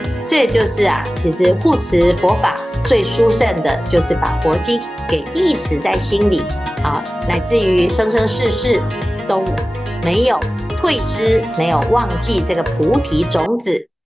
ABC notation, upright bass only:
X:1
M:4/4
L:1/16
Q:"Swing 16ths" 1/4=107
K:G#dor
V:1 name="Upright bass" clef=bass
G,,, z2 G,,,4- G,,, z2 G,, G,,, z G,,, G,,, z | A,,, z2 A,,,4- A,,, z2 A,, A,,, z A,,, A,,, z | C,, z2 C,,4- C,, z2 G,,, C,, z C,, C,, z | G,,, z2 G,,,4- G,,, z2 G,, G,,, z G,,, G,,, z |
G,,, z2 G,,,4- G,,, z2 G,, G,,, z G,,, G,,, z | A,,, z2 A,,,4- A,,, z2 A,, A,,, z A,,, A,,, z |]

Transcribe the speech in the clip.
这就是啊，其实护持佛法最殊胜的，就是把佛经给忆持在心里啊。乃至于生生世世都没有退失，没有忘记这个菩提种子。